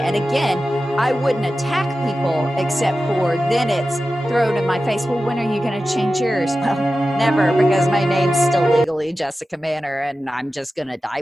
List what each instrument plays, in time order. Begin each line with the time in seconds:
0.05 cello C#3, viola F4, violin G#4 F5
1.62 violin C#4
2.69 violin D#4
3.22 violin F4
4.24 violin A#4
4.75 violin G#4
5.81 violin F#4
6.30 cello C#3, viola C#4, violin F5
7.24 viola D#4
7.50 viola F#4
7.72 viola F4
8.65 viola A#4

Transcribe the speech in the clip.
And again, I wouldn't attack people except for then it's thrown in my face. Well, when are you going to change yours? Well, never, because my name's still legally Jessica Manor, and I'm just going to die